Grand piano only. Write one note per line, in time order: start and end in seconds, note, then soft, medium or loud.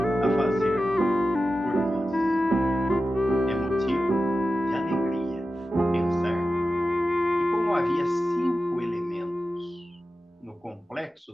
0.00 2.47 B1 soft
0.00 2.47 B2 soft
0.00 0.23 G3 medium
0.00 0.24 B3 medium
0.00 0.25 D4 medium
0.00 2.53 F4 medium
0.23 0.95 G3 soft
0.23 0.95 B3 soft
0.23 0.95 D4 soft
0.23 0.96 G4 medium
0.98 1.70 G3 soft
0.98 1.71 B3 soft
0.98 1.71 D4 soft
0.98 1.71 G4 medium
1.74 2.46 G3 soft
1.74 2.47 B3 soft
1.74 2.47 D4 soft
1.74 2.47 E4 medium
2.51 5.72 C2 soft
2.51 5.72 C3 soft
2.51 2.87 G3 medium
2.51 2.88 C4 medium
2.51 2.88 E4 medium
2.51 2.88 G4 medium
2.90 3.27 G3 soft
2.90 3.27 C4 soft
2.90 3.27 E4 soft
2.90 3.28 G4 soft
3.28 4.04 G3 soft
3.28 4.05 C4 soft
3.28 4.05 E4 soft
3.28 4.05 G4 soft
4.09 4.87 G3 soft
4.09 4.87 C4 soft
4.09 4.88 E4 soft
4.09 4.88 G4 soft
4.90 5.71 G3 soft
4.90 5.71 C4 soft
4.90 5.71 E4 soft
4.90 5.72 G4 soft
5.71 9.95 F2 soft
5.71 9.91 G#3 soft
5.71 9.94 C4 soft
5.76 9.96 F4 soft
5.76 9.99 G#4 soft